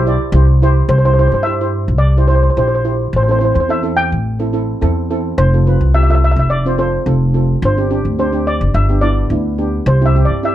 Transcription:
Already playing: B1 C5 E5
0.06 E4 G4 D5
0.32 C2 E4 G4 C5
0.62 E4 G4 C5
0.89 C2 C5
0.98 C5
1.05 E4 G4 C5
1.14 C5
1.19 E4 G4 C5
1.28 C5
1.32 G2 C5
1.43 E4 G4 C5 E5
1.61 E4 G4 C5
1.88 C2
1.98 D5
2.17 E4 G4 C5
2.28 E4 G4 C5
2.35 C5
2.43 C5
2.50 C5
2.57 A#1 E4 G4 C5
2.68 C5
2.75 C5
2.85 E4 G4 C5
3.13 A1 C5
3.23 C5
3.28 C4 E4 A4 C5
3.39 C4 E4 C5
3.45 C5
3.54 E2 C5
3.60 C5
3.69 C4 E4 A4 E5
3.83 C4 E4 A4
3.97 G5
4.12 A1
4.39 C4 E4 A4
4.53 C4 E4 A4
4.81 E2 C4 E4 A4
5.10 C4 E4 A4
5.38 F1 C5
5.54 C4 F4 A4
5.66 C4 F4 B4
5.81 C2
5.94 C4 F4 G4 E5
6.03 E5
6.09 C4 F4 A4 E5
6.15 E5
6.24 E5
6.31 E5
6.36 F1 E5
6.50 D5
6.66 C4 F4 C5
6.78 C4 F4 A4 C5
7.06 F1 C4 F4 A4
7.34 C4 F4 A4
7.62 G1 C5
7.78 C4 D4 G4
7.90 C4 D4 G4
8.05 D2
8.19 C4 D4 G4 C5
8.32 C4 D4 G4
8.47 D5
8.61 G1
8.74 G1 E5
8.89 B3 D4 G4
9.01 B3 D4 E4 D5
9.30 D2 B3 D4 E4
9.58 B3 D4 G4
9.86 C2 C5
10.01 C4 E4 G4
10.06 E5
10.15 C4 E4 G4
10.25 G2 D5
10.43 C4 E4 G4 E5

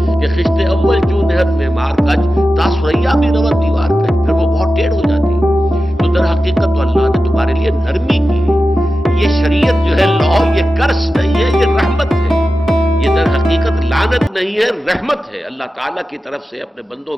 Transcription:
Already playing: D2
0.07 E4
0.45 D2 E4
0.84 G4
1.03 D2 F4
1.22 E4
1.98 D2 D4
2.17 F4
2.37 G4
2.65 F4
2.94 D2 F4
3.13 D4
3.51 D2 E4
3.89 A2 G4
4.08 D2 F4
4.28 E4
5.03 D2 D4
5.23 F4
5.42 G4
5.71 F4
5.99 D2 F4
6.19 E4
6.56 D2 E4
6.95 G4
7.14 D2 F4
7.33 E4
8.10 D2 D4
8.29 F4
8.48 G4
8.77 F4
9.05 D2 F4
9.24 D4
9.63 D2 E4
10.01 A2 G4
10.20 D2 F4
10.39 E4
11.15 D2 D4
11.35 F4
11.53 G4
11.82 F4
12.11 D2 F4
12.30 E4
12.68 D2 E4
13.07 G4
13.26 D2 F4
13.45 E4
14.21 D2 D4

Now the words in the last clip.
کہ خشتے اول چون نہد میں مار کج، تاسریا بھی روت دیوار کج، پھر وہ بہت ٹیڑھ ہو جاتی ہے۔ تو در حقیقت تو اللہ نے تمہارے لیے نرمی کی ہے۔ یہ شریعت جو ہے لا یہ کرس نہیں ہے، یہ رحمت ہے۔ یہ در حقیقت لانت نہیں ہے، رحمت ہے۔ اللہ تعالیٰ کی طرف سے اپنے بندوں